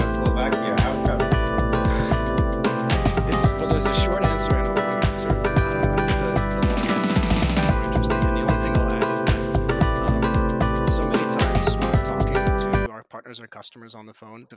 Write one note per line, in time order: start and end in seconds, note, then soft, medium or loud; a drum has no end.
0.00 0.22 A1 loud
0.00 2.87 B2 medium
0.00 2.87 C3 medium
0.00 0.51 A3 medium
0.00 2.87 A3 medium
0.00 0.52 E4 medium
0.00 0.53 G4 medium
0.00 2.87 G4 medium
0.00 0.53 B4 medium
0.00 1.75 C5 loud
0.14 shaker medium
0.25 kick loud
0.25 shaker medium
0.40 shaker medium
0.51 1.05 A3 medium
0.51 1.05 E4 medium
0.51 1.05 G4 medium
0.51 1.06 B4 medium
0.51 1.06 D5 loud
0.51 cross-stick loud
0.51 shaker medium
0.67 shaker soft
0.79 1.02 G1 medium
0.79 kick medium
0.79 clap loud
0.79 shaker medium
0.93 shaker soft
1.05 1.28 G1 medium
1.05 shaker medium
1.19 1.29 A3 medium
1.19 1.29 E4 medium
1.19 1.30 G4 medium
1.19 1.30 B4 medium
1.19 1.30 D5 medium
1.19 cross-stick loud
1.19 shaker medium
1.31 1.55 A1 loud
1.31 1.64 A3 medium
1.31 1.64 E4 medium
1.31 1.64 G4 medium
1.31 1.65 B4 medium
1.31 1.65 D5 loud
1.31 kick loud
1.31 shaker medium
1.46 shaker medium
1.58 2.05 A1 medium
1.58 shaker medium
1.73 2.04 A3 medium
1.73 2.04 E4 medium
1.73 2.05 G4 medium
1.73 2.05 B4 medium
1.73 2.05 C5 loud
1.73 cross-stick medium
1.73 shaker medium
1.85 kick loud
1.85 shaker medium
1.99 shaker medium
2.11 2.35 A1 loud
2.11 2.55 A3 medium
2.11 2.55 E4 medium
2.11 2.55 G4 medium
2.11 2.56 B4 medium
2.11 2.56 D5 loud
2.11 shaker loud
2.26 shaker medium
2.37 kick loud
2.37 shaker medium
2.52 shaker medium
2.64 2.91 A3 medium
2.64 2.91 E4 medium
2.64 2.90 G4 medium
2.64 2.92 B4 medium
2.64 2.92 C5 loud
2.64 cross-stick loud
2.64 snare medium
2.64 shaker medium
2.79 shaker medium
2.90 3.23 F3 medium
2.90 3.23 F4 medium
2.90 3.24 G4 medium
2.90 3.24 G#4 medium
2.90 3.24 D#5 loud
2.90 kick medium
2.90 clap loud
2.90 shaker medium
3.05 3.16 F1 loud
3.05 snare medium
3.05 shaker medium
3.17 3.41 G#1 loud
3.17 cross-stick loud
3.17 shaker medium
3.32 3.41 F3 medium
3.32 3.42 F4 medium
3.32 3.42 G4 medium
3.32 3.42 G#4 medium
3.32 3.42 D#5 loud
3.32 snare medium
3.32 shaker soft
3.43 3.67 G1 loud
3.43 11.36 B2 medium
3.43 7.65 D3 medium
3.43 3.76 G3 medium
3.43 7.65 G3 medium
3.43 7.65 E4 medium
3.43 3.76 G4 medium
3.43 3.77 B4 medium
3.43 3.77 D5 medium
3.43 3.77 E5 loud
3.43 kick loud
3.43 shaker medium
3.58 shaker medium
3.70 4.18 G1 loud
3.70 shaker medium
3.85 4.16 G3 medium
3.85 4.17 G4 medium
3.85 4.17 B4 medium
3.85 4.17 D5 medium
3.85 4.17 E5 loud
3.85 cross-stick medium
3.85 shaker medium
3.97 kick loud
3.97 shaker medium
4.12 shaker soft
4.23 4.47 G1 loud
4.23 4.67 G3 medium
4.23 4.67 G4 medium
4.23 4.68 B4 medium
4.23 4.68 D5 medium
4.23 4.68 E5 loud
4.23 shaker loud
4.39 shaker medium
4.50 kick loud
4.50 shaker medium
4.64 shaker medium
4.76 5.30 G3 medium
4.76 5.30 G4 medium
4.76 5.30 B4 medium
4.76 5.30 D5 medium
4.76 5.31 E5 loud
4.76 cross-stick loud
4.76 shaker medium
4.91 shaker medium
5.03 5.27 G1 medium
5.03 kick loud
5.03 clap loud
5.03 shaker medium
5.18 shaker soft
5.30 5.53 G1 loud
5.30 shaker medium
5.44 5.54 G3 medium
5.44 5.54 G4 medium
5.44 5.54 B4 medium
5.44 5.55 D5 medium
5.44 5.55 G5 loud
5.44 cross-stick loud
5.44 shaker medium
5.56 5.80 G1 loud
5.56 5.89 G3 medium
5.56 5.89 G4 medium
5.56 5.89 B4 medium
5.56 5.89 D5 medium
5.56 5.90 G5 loud
5.56 kick loud
5.56 shaker medium
5.71 shaker medium
5.83 6.30 G1 loud
5.83 shaker medium
5.97 6.29 G3 medium
5.97 6.29 G4 medium
5.97 6.29 B4 medium
5.97 6.29 D5 medium
5.97 6.30 G5 loud
5.97 cross-stick medium
5.97 shaker medium
6.09 kick loud
6.09 clap medium
6.09 shaker medium
6.24 shaker soft
6.36 6.59 G1 loud
6.36 6.79 G3 medium
6.36 6.80 G4 medium
6.36 6.80 B4 medium
6.36 6.80 D5 medium
6.36 6.80 E5 loud
6.36 shaker loud
6.51 shaker medium
6.62 kick loud
6.62 snare medium
6.62 shaker medium
6.70 snare medium
6.77 snare medium
6.77 shaker medium
6.83 snare medium
6.89 7.42 G3 medium
6.89 7.42 G4 medium
6.89 7.43 B4 medium
6.89 7.43 D5 medium
6.89 7.43 E5 medium
6.89 snare medium
6.89 shaker medium
6.96 snare medium
7.04 snare medium
7.04 shaker soft
7.10 snare medium
7.15 7.65 A5 medium
7.15 kick medium
7.15 snare medium
7.15 shaker medium
7.23 snare medium
7.30 7.41 G1 medium
7.30 snare loud
7.30 shaker medium
7.36 snare medium
7.42 7.66 B1 loud
7.42 snare loud
7.42 open hi-hat medium
7.42 shaker medium
7.49 snare loud
7.56 7.66 G3 medium
7.56 7.67 G4 medium
7.56 7.67 B4 medium
7.56 7.67 D5 medium
7.56 7.67 G5 medium
7.56 snare loud
7.56 shaker soft
7.63 snare loud
7.68 7.92 A1 loud
7.68 11.37 C3 medium
7.68 8.01 A3 medium
7.68 11.37 A3 medium
7.68 8.01 E4 medium
7.68 9.79 G4 medium
7.68 8.01 G4 medium
7.68 8.02 B4 medium
7.68 8.02 C5 medium
7.68 kick loud
7.68 shaker medium
7.83 shaker medium
7.95 8.42 A1 loud
7.95 shaker medium
8.10 8.41 A3 medium
8.10 8.41 E4 medium
8.10 8.42 G4 medium
8.10 8.42 B4 medium
8.10 8.42 C5 loud
8.10 cross-stick medium
8.10 shaker medium
8.22 kick loud
8.22 shaker medium
8.36 shaker medium
8.48 8.72 A1 loud
8.48 8.92 A3 medium
8.48 8.92 E4 medium
8.48 8.92 G4 medium
8.48 8.93 B4 medium
8.48 8.93 C5 loud
8.48 shaker loud
8.63 shaker medium
8.74 kick loud
8.74 shaker medium
8.89 shaker medium
9.01 9.54 A3 medium
9.01 9.55 E4 medium
9.01 9.55 G4 medium
9.01 9.55 B4 medium
9.01 9.55 C5 medium
9.01 cross-stick loud
9.01 shaker medium
9.16 shaker medium
9.28 9.51 G1 medium
9.28 kick medium
9.28 clap loud
9.28 shaker medium
9.43 shaker soft
9.54 9.78 G1 medium
9.54 shaker medium
9.69 9.79 A3 medium
9.69 9.79 E4 medium
9.69 9.79 G4 medium
9.69 9.79 B4 medium
9.69 9.80 D5 loud
9.69 cross-stick loud
9.69 shaker medium
9.81 10.05 A1 loud
9.81 10.13 A3 medium
9.81 10.14 E4 medium
9.81 10.14 G4 medium
9.81 11.39 A4 medium
9.81 10.14 B4 medium
9.81 10.14 D5 medium
9.81 kick loud
9.81 shaker medium
9.96 shaker medium
10.08 10.55 A1 medium
10.08 shaker medium
10.22 10.54 A3 medium
10.22 10.54 E4 medium
10.22 10.54 G4 medium
10.22 10.54 B4 medium
10.22 10.55 C5 loud
10.22 cross-stick medium
10.22 shaker medium
10.34 kick loud
10.34 shaker medium
10.49 shaker medium
10.60 10.84 A1 loud
10.60 11.04 A3 medium
10.60 11.04 E4 medium
10.60 11.05 G4 medium
10.60 11.05 B4 medium
10.60 11.05 D5 loud
10.60 shaker loud
10.76 shaker medium
10.87 kick loud
10.87 shaker medium
11.02 shaker medium
11.14 11.40 A3 medium
11.14 11.41 E4 medium
11.14 11.40 G4 medium
11.14 11.41 B4 medium
11.14 11.41 C5 loud
11.14 cross-stick loud
11.14 snare medium
11.14 shaker medium
11.29 shaker soft
11.40 11.73 F3 medium
11.40 11.73 F4 medium
11.40 11.73 G4 medium
11.40 11.73 G#4 medium
11.40 11.74 D#5 loud
11.40 kick loud
11.40 clap loud
11.40 shaker medium
11.55 11.66 F1 loud
11.55 snare medium
11.55 shaker soft
11.67 11.90 G#1 loud
11.67 cross-stick loud
11.67 shaker medium
11.81 11.91 F3 medium
11.81 11.91 F4 medium
11.81 11.91 G4 medium
11.81 11.92 G#4 medium
11.81 11.92 C5 loud
11.81 snare medium
11.81 shaker medium
11.93 12.17 G1 loud
11.93 12.86 B2 medium
11.93 12.86 D3 medium
11.93 12.26 G3 medium
11.93 12.86 G3 medium
11.93 12.86 E4 medium
11.93 12.26 G4 medium
11.93 12.26 B4 medium
11.93 12.26 D5 medium
11.93 12.27 E5 medium
11.93 kick loud
11.93 shaker medium
12.08 shaker medium
12.20 12.67 G1 loud
12.20 shaker medium
12.34 12.66 G3 medium
12.34 12.66 G4 medium
12.34 12.66 B4 medium
12.34 12.67 D5 medium
12.34 12.67 G5 loud
12.34 cross-stick medium
12.34 shaker medium
12.46 kick medium
12.46 shaker medium
12.61 shaker medium
12.73 12.86 G1 loud
12.73 12.86 G3 medium
12.73 12.86 G4 medium
12.73 12.86 B4 medium
12.73 12.86 D5 medium
12.73 12.86 G5 loud
12.73 shaker medium